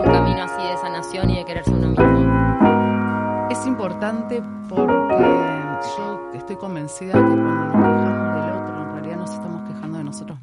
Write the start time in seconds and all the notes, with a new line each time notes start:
Already playing: F#4 D#5
0.04 A#1 C#4 F4 G#4
0.09 A#4
1.23 A#1
1.56 muted fretless electric bass stroke
1.67 B1
1.97 A1 B3 E4 G4 B4
2.04 C4
2.61 G#2 B3 D#4 F#4
2.65 A#4
4.77 B3 G#4
4.88 C#4 A#4
5.09 F#4 D#5
5.18 B3 F4 G#4
5.23 C#4 A#4
7.14 A2 C4 E4 G4 B4
7.74 G#2 B3
7.79 D#4 F#4
7.84 A#4